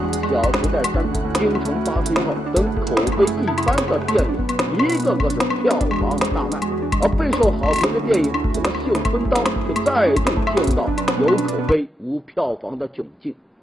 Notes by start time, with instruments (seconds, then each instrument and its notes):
Already playing: analog synth pad E2 E3 D4 F#4 G#4, synth texture F#5
0.03 synth arpeggio sound G#3
0.13 synth arpeggio sound G#3, closed hi-hat
0.23 synth arpeggio sound G#3, high woodblock
0.33 synth arpeggio sound G#3
0.44 synth arpeggio sound D4, kick, closed hi-hat, high woodblock
0.54 synth arpeggio sound G#3, snare
0.64 synth arpeggio sound G#3, kick, closed hi-hat
0.74 synth arpeggio sound G#3
0.84 synth arpeggio sound G#3, closed hi-hat, high woodblock
0.94 analog synth pad D2 D3 C#4 E4, synth arpeggio sound D4, kick
1.04 synth arpeggio sound A3
1.15 synth arpeggio sound A3, kick, closed hi-hat
1.25 synth arpeggio sound A3
1.35 synth arpeggio sound A3, snare, closed hi-hat
1.45 synth arpeggio sound D4
1.55 synth arpeggio sound A3, high woodblock
1.65 synth arpeggio sound A3, closed hi-hat
1.75 synth arpeggio sound A3
1.86 synth arpeggio sound A3, closed hi-hat
1.96 synth arpeggio sound D4, kick
2.06 synth arpeggio sound A3, closed hi-hat
2.16 synth arpeggio sound A3, snare
2.26 synth arpeggio sound A3
2.36 synth arpeggio sound A3
2.46 synth arpeggio sound D4
2.56 analog synth pad F#2 C#3 A3 E4 G#4, synth arpeggio sound A3, kick, closed hi-hat
2.67 synth arpeggio sound A3
2.77 synth arpeggio sound A3, kick
2.87 synth arpeggio sound A3, closed hi-hat
2.97 synth arpeggio sound E4, snare
3.07 synth arpeggio sound A3, kick, closed hi-hat
3.12 high woodblock
3.17 synth arpeggio sound A3
3.27 synth arpeggio sound A3, closed hi-hat
3.37 synth arpeggio sound A3
3.48 synth arpeggio sound E4, high woodblock
3.58 synth arpeggio sound E4, closed hi-hat, high woodblock
3.63 closed hi-hat
3.68 synth arpeggio sound C#5, kick, closed hi-hat, high woodblock
3.73 closed hi-hat
3.78 synth arpeggio sound C#5, cross-stick, snare, closed hi-hat
3.88 synth arpeggio sound F#4, cross-stick, high woodblock
3.95 synth arpeggio sound A3, cross-stick
4.02 cross-stick
4.08 synth arpeggio sound A3, closed hi-hat, high woodblock
4.18 analog synth pad B2 F#3 C#4 D4 B4, synth arpeggio sound B3, kick, closed hi-hat
4.29 synth arpeggio sound D4
4.39 synth arpeggio sound B3, kick
4.49 synth arpeggio sound B3, closed hi-hat, high woodblock
4.59 synth arpeggio sound B3, snare, closed hi-hat
4.69 synth arpeggio sound B3
4.79 synth arpeggio sound D4, high woodblock
4.89 synth arpeggio sound B3, closed hi-hat
4.92 closed hi-hat
4.95 closed hi-hat
4.97 synth arpeggio sound B3, closed hi-hat
5.00 closed hi-hat
5.02 closed hi-hat
5.05 closed hi-hat
5.07 synth arpeggio sound B3, closed hi-hat
5.20 synth arpeggio sound B3, kick, high woodblock
5.30 synth arpeggio sound D4, closed hi-hat
5.40 synth arpeggio sound B3, snare, closed hi-hat
5.50 synth arpeggio sound B3, high woodblock
5.60 synth arpeggio sound B3
5.71 synth arpeggio sound B3, snare, closed hi-hat
5.81 analog synth pad E2 E3 F#4 G#4, synth arpeggio sound D4, kick, closed hi-hat
5.91 synth arpeggio sound G#3, high woodblock
5.93 high woodblock
5.96 high woodblock
5.98 synth arpeggio sound G#3, kick, high woodblock
6.11 synth arpeggio sound G#3, closed hi-hat
6.18 synth arpeggio sound G#3, snare, closed hi-hat
6.21 closed hi-hat
6.25 closed hi-hat
6.31 synth arpeggio sound D4, kick
6.42 synth arpeggio sound G#3
6.52 synth arpeggio sound G#3, closed hi-hat
6.62 synth arpeggio sound G#3, closed hi-hat, high woodblock
6.72 synth arpeggio sound G#3
6.82 synth arpeggio sound D4
6.92 synth arpeggio sound G#3, kick, closed hi-hat, high woodblock
7.02 synth arpeggio sound G#3, closed hi-hat
7.13 synth arpeggio sound G#3, kick
7.23 synth arpeggio sound G#3
7.33 synth arpeggio sound D4, snare, closed hi-hat, high woodblock
7.43 analog synth pad D2 D3 C#4 E4 F#4, synth arpeggio sound A3, kick, closed hi-hat
7.53 synth arpeggio sound A3
7.63 synth arpeggio sound A3, kick, high woodblock
7.66 high woodblock
7.68 high woodblock
7.71 synth arpeggio sound A3, closed hi-hat, high woodblock
7.73 closed hi-hat, high woodblock
7.76 closed hi-hat, high woodblock
7.78 closed hi-hat, high woodblock
7.81 synth arpeggio sound D4, snare, closed hi-hat, high woodblock
7.94 synth arpeggio sound A3
8.04 synth arpeggio sound A3
8.14 synth arpeggio sound A3, closed hi-hat
8.24 synth arpeggio sound A3, closed hi-hat
8.34 synth arpeggio sound D4, high woodblock
8.44 synth arpeggio sound A3, kick
8.54 synth arpeggio sound A3, closed hi-hat
8.65 synth arpeggio sound A3, snare, closed hi-hat
8.75 synth arpeggio sound A3, high woodblock
8.85 synth arpeggio sound D4
8.95 synth arpeggio sound A3, snare, closed hi-hat
9.05 analog synth pad F#2 F#3 A3 G#4, synth arpeggio sound A3, kick, closed hi-hat, high woodblock
9.15 synth arpeggio sound A3
9.25 synth arpeggio sound A3, kick
9.35 synth arpeggio sound E4, snare, closed hi-hat
9.46 synth arpeggio sound A3, snare, closed hi-hat, high woodblock
9.56 synth arpeggio sound A3, kick
9.66 synth arpeggio sound A3
9.76 synth arpeggio sound A3, closed hi-hat, high woodblock
9.86 synth arpeggio sound E4, closed hi-hat
9.96 synth arpeggio sound A3
10.06 synth arpeggio sound C#4
10.17 synth arpeggio sound A3, kick, closed hi-hat, high woodblock
10.27 synth arpeggio sound E4, snare, closed hi-hat
10.37 synth arpeggio sound A3, kick
10.47 synth arpeggio sound E5, high woodblock
10.57 synth arpeggio sound F#4, snare, closed hi-hat
10.64 analog synth pad B2 C#4 D4 B4, synth arpeggio sound B3, kick, closed hi-hat
10.67 kick, closed hi-hat
10.71 kick, closed hi-hat
10.77 synth arpeggio sound B3
10.87 synth arpeggio sound D4, kick
10.98 synth arpeggio sound D4, closed hi-hat, high woodblock
11.08 synth arpeggio sound B3, snare, closed hi-hat
11.18 synth arpeggio sound B3
11.28 synth arpeggio sound B3, high woodblock
11.38 synth arpeggio sound D4, closed hi-hat
11.48 synth arpeggio sound D4, closed hi-hat
11.58 synth arpeggio sound B3
11.69 synth arpeggio sound B3, kick, high woodblock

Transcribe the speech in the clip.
小时代三。京城八十一号等口碑一般的电影，一个个是票房大卖，而备受好评的电影，什么《绣春刀》，却再度陷入到有口碑无票房的窘境。